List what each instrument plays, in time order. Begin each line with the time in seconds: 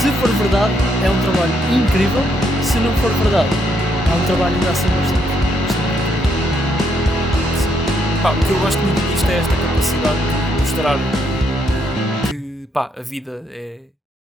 Already playing: fingered electric bass A1, overdriven electric guitar B2 F#3
0.00 overdriven electric guitar F#3 B3 D#4 F#4
0.25 fingered electric bass B1, overdriven electric guitar B2 F#3 B3 D#4 F#4, snare, crash
0.52 fingered electric bass B1, overdriven electric guitar F#3 B3 D#4 F#4, kick, crash
0.79 fingered electric bass B1, kick, crash
1.06 overdriven electric guitar F#3 B3 D#4, kick, crash
1.33 fingered electric bass D#2, overdriven electric guitar B2 F#3 B3 D#4 F#4, snare, crash
1.62 overdriven electric guitar B3 D#4 F#4, snare, crash
1.88 fingered electric bass F#1, overdriven electric guitar F#2 C#3 F#3 A3 C#4 F#4, kick, crash
2.15 fingered electric bass E1, overdriven electric guitar F#3 A3 C#4 F#4, crash
2.42 fingered electric bass F#1, overdriven electric guitar C#3 F#3 A3 C#4 F#4, snare, crash
2.57 snare
2.70 fingered electric bass F#1, overdriven electric guitar F#3 A3 C#4 F#4, kick, crash
2.97 fingered electric bass F#1, kick, crash
3.23 overdriven electric guitar F#3 A3 C#4, kick, crash
3.51 fingered electric bass A1, overdriven electric guitar C#3 F#3 A3 C#4 F#4, snare, crash
3.79 overdriven electric guitar F#3 A3 C#4 F#4, crash
4.06 fingered electric bass F#1, overdriven electric guitar F#2 C#3 F#3 A3 C#4 F#4, kick, crash
4.33 fingered electric bass E1, overdriven electric guitar F#3 A3 C#4 F#4, crash
4.60 fingered electric bass F#1, overdriven electric guitar C#3 F#3 A3 C#4 F#4, snare, crash
4.75 snare
4.88 fingered electric bass F#1, overdriven electric guitar F#3 A3 C#4 F#4, kick, crash
5.15 fingered electric bass F#1, kick, crash
5.42 overdriven electric guitar F#3 A3 C#4, kick, crash
5.69 fingered electric bass A1, overdriven electric guitar C#3 F#3 A3 C#4 F#4, snare, crash
5.97 overdriven electric guitar F#3 A3 C#4 F#4, snare, crash
6.24 fingered electric bass E1, overdriven electric guitar E3 G#3 B3 E4 G#4, kick, crash
6.51 fingered electric bass C#2, overdriven electric guitar G#3 B3 E4 G#4, crash
6.78 fingered electric bass E1, overdriven electric guitar E3 G#3 B3 E4 G#4, snare, crash
7.06 fingered electric bass E1, overdriven electric guitar G#3 B3 E4 G#4, kick, crash
7.33 fingered electric bass E1, kick, crash
7.60 overdriven electric guitar G#3 B3 E4, kick, crash
7.87 fingered electric bass G#1, overdriven electric guitar E3 G#3 B3 E4 G#4, snare, crash
8.15 overdriven electric guitar B3 E4 G#4, crash
8.42 fingered electric bass E1, overdriven electric guitar E3 G#3 B3 E4 G#4, kick, crash
8.69 fingered electric bass C#2, overdriven electric guitar G#3 B3 E4 G#4, crash
8.95 fingered electric bass E1, overdriven electric guitar E3 G#3 B3 E4 G#4, snare, crash
9.23 fingered electric bass E1, overdriven electric guitar G#3 B3 E4 G#4, kick, crash
9.50 fingered electric bass E1, kick, crash
9.77 overdriven electric guitar G#3 B3 E4, kick, crash
10.04 fingered electric bass G#1, overdriven electric guitar E3 G#3 B3 E4 G#4, snare, crash
10.31 overdriven electric guitar B3 E4 G#4, snare, crash
10.58 fingered electric bass C2, overdriven electric guitar C3 G3 C4 E4, kick, open hi-hat
10.87 fingered electric bass C2
11.13 fingered electric bass G1, overdriven electric guitar C3 G3 C4 E4, snare, open hi-hat
11.41 fingered electric bass C2, kick
11.68 fingered electric bass G1, overdriven electric guitar C3 G3 C4 E4, kick, open hi-hat
11.96 fingered electric bass A2, overdriven electric guitar G3 C4 E4
12.23 fingered electric bass C2, overdriven electric guitar C3 G3 C4 E4, snare, open hi-hat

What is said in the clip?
se for verdade, é um trabalho incrível. Se não for verdade, é um trabalho ainda assim bastante, bastante positivo. Sim. Pá, o que eu gosto muito nisto é esta capacidade de mostrar o que pá, a vida é,